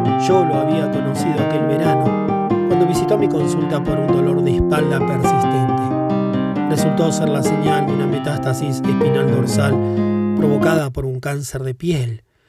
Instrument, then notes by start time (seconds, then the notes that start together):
nylon-string guitar
0.05 C3 G4
0.31 G4
0.53 D#4
0.71 G3
0.93 C3
1.15 D3
1.19 D4
1.37 D#3 D#4
1.60 A#3
1.85 G4
2.05 G3 G#4
2.28 G4
2.50 G3 F4
2.71 D3
2.95 F4
3.19 D4
3.40 F3
3.61 D3
3.85 D#3 D#4
4.08 F2 F4
4.77 F3 A#4
5.00 G#4
5.23 F3 G4
5.43 C3
5.68 G4
5.90 D#4
6.10 G3
6.33 C3
6.55 D3 D4
6.77 D#3 G3 A#3 D#4
7.23 A#3
7.44 G3 G#4
7.66 G4
7.87 G3 F4
8.09 C3 E4
8.36 C4
8.61 C4
8.84 G3
9.01 A#4
9.05 C3
9.28 A#2
9.49 G#2 G#4
9.72 F4
9.97 G#3 D#4
10.38 G#3 D#4
10.61 F4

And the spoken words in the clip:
yo lo había conocido aquel verano, cuando visitó mi consulta por un dolor de espalda persistente. Resultó ser la señal de una metástasis espinal dorsal provocada por un cáncer de piel,